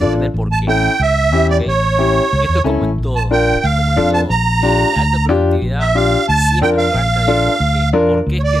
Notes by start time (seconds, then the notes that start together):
Already playing: D5
0.00 A1 D4 F4 A4
0.34 A1
0.52 A5
0.67 C#4 E4 A4 G5
0.99 C#2 E5
1.32 E2 C#4 E4 G4
1.50 D5
1.66 A1 C#5
1.98 C#4 E4 G4
2.33 C#2
2.48 E2
2.64 C#2 C#4 E4 A4
2.81 A1
2.98 A#1
3.16 A5
3.30 D4 F4 A#4 G5
3.64 D2 F5
3.96 F2 D4 F4 A4
4.13 A5
4.30 A#1 A#5
4.63 D4 F4 G4
4.96 D2
5.28 F2 D4 F4 G4
5.62 A#1
5.80 E5
5.95 D4 F4 G4 F5
6.28 D2 A5
6.61 F2 D4 F4 A#4 G5
6.78 F5
6.94 A#1
7.27 D4 F4 A4
7.60 D2
7.93 F2 D4 F4 A#4
8.26 D2
8.39 C#5
8.44 D5